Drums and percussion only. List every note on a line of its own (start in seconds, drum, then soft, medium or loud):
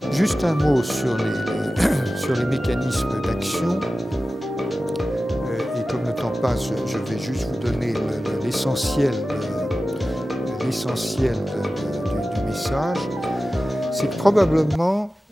0.00 closed hi-hat medium
0.00 shaker medium
0.17 shaker soft
0.30 kick loud
0.30 cross-stick medium
0.30 closed hi-hat soft
0.30 shaker soft
0.47 shaker soft
0.60 kick loud
0.60 closed hi-hat medium
0.60 shaker medium
0.76 shaker soft
0.89 cross-stick medium
0.89 closed hi-hat medium
0.89 shaker medium
1.06 shaker medium
1.19 cross-stick medium
1.19 closed hi-hat medium
1.19 shaker medium
1.34 shaker soft
1.46 cross-stick medium
1.46 closed hi-hat medium
1.46 shaker medium
1.63 shaker soft
1.76 kick loud
1.76 closed hi-hat medium
1.76 shaker medium
1.93 shaker medium
2.06 closed hi-hat soft
2.06 shaker medium
2.22 cross-stick medium
2.22 shaker medium
2.35 closed hi-hat medium
2.35 shaker medium
2.51 shaker medium
2.64 kick medium
2.64 closed hi-hat soft
2.64 shaker medium
2.81 shaker medium
2.94 kick loud
2.94 closed hi-hat medium
2.94 shaker medium
3.10 shaker soft
3.24 kick medium
3.24 cross-stick medium
3.24 closed hi-hat medium
3.24 shaker medium
3.40 shaker soft
3.53 cross-stick medium
3.53 closed hi-hat medium
3.53 shaker medium
3.69 shaker medium
3.81 cross-stick loud
3.81 closed hi-hat medium
3.81 shaker medium
3.98 shaker medium
4.12 kick loud
4.12 closed hi-hat medium
4.12 shaker medium
4.29 shaker medium
4.41 closed hi-hat soft
4.41 shaker soft
4.57 cross-stick medium
4.57 shaker medium
4.71 closed hi-hat medium
4.71 shaker medium
4.87 shaker soft
4.99 kick medium
4.99 cross-stick medium
4.99 closed hi-hat soft
4.99 shaker soft
5.17 shaker soft
5.29 kick medium
5.29 closed hi-hat medium
5.29 shaker medium
5.45 shaker soft
5.59 cross-stick medium
5.59 closed hi-hat medium
5.59 shaker medium
5.75 shaker soft
5.89 cross-stick medium
5.89 closed hi-hat medium
5.89 shaker medium
6.04 shaker soft
6.17 cross-stick medium
6.17 closed hi-hat medium
6.17 shaker medium
6.34 shaker soft
6.47 kick loud
6.47 closed hi-hat medium
6.47 shaker medium
6.64 shaker soft
6.77 closed hi-hat soft
6.77 shaker soft
6.93 cross-stick medium
6.93 shaker soft
7.06 closed hi-hat medium
7.06 shaker medium
7.22 shaker soft
7.35 kick medium
7.35 closed hi-hat soft
7.35 shaker soft
7.53 shaker soft
7.65 kick medium
7.65 closed hi-hat medium
7.65 shaker medium
7.81 shaker soft
7.95 cross-stick medium
7.95 closed hi-hat medium
7.95 shaker medium
8.11 shaker soft
8.25 cross-stick medium
8.25 closed hi-hat medium
8.25 shaker medium
8.41 shaker soft
8.53 cross-stick medium
8.53 closed hi-hat medium
8.53 shaker medium
8.70 shaker soft
8.83 kick loud
8.83 closed hi-hat medium
8.83 shaker medium
9.00 shaker soft
9.13 closed hi-hat soft
9.13 shaker soft
9.28 cross-stick medium
9.28 shaker soft
9.41 closed hi-hat medium
9.41 shaker medium
9.58 shaker soft
9.71 kick medium
9.71 cross-stick medium
9.71 closed hi-hat soft
9.71 shaker soft
9.88 shaker soft
10.00 kick medium
10.00 closed hi-hat medium
10.00 shaker medium
10.16 shaker soft
10.30 cross-stick medium
10.30 closed hi-hat medium
10.30 shaker medium
10.46 shaker soft
10.60 cross-stick medium
10.60 closed hi-hat medium
10.60 shaker medium
10.75 shaker soft
10.88 cross-stick medium
10.88 closed hi-hat medium
10.88 shaker medium
11.04 shaker soft
11.18 kick loud
11.18 closed hi-hat medium
11.18 shaker medium
11.34 shaker medium
11.47 closed hi-hat soft
11.47 shaker soft
11.63 cross-stick medium
11.63 shaker medium
11.76 closed hi-hat medium
11.76 shaker medium
11.93 shaker soft
12.06 kick loud
12.06 closed hi-hat medium
12.06 shaker soft
12.23 shaker medium
12.35 kick medium
12.35 closed hi-hat medium
12.35 shaker medium
12.51 shaker soft
12.65 kick medium
12.65 cross-stick medium
12.65 closed hi-hat medium
12.65 shaker medium
12.82 shaker soft
12.95 cross-stick medium
12.95 closed hi-hat medium
12.95 shaker medium
13.10 shaker soft
13.23 cross-stick medium
13.23 closed hi-hat medium
13.23 shaker medium
13.40 shaker medium
13.53 kick loud
13.53 closed hi-hat medium
13.53 shaker medium
13.69 shaker medium
13.82 closed hi-hat soft
13.82 shaker soft
13.98 cross-stick medium
13.98 shaker soft
14.12 closed hi-hat medium
14.12 shaker medium
14.28 shaker soft
14.41 kick medium
14.41 cross-stick medium
14.41 closed hi-hat soft
14.41 shaker soft
14.58 shaker soft
14.71 kick medium
14.71 closed hi-hat medium
14.71 shaker medium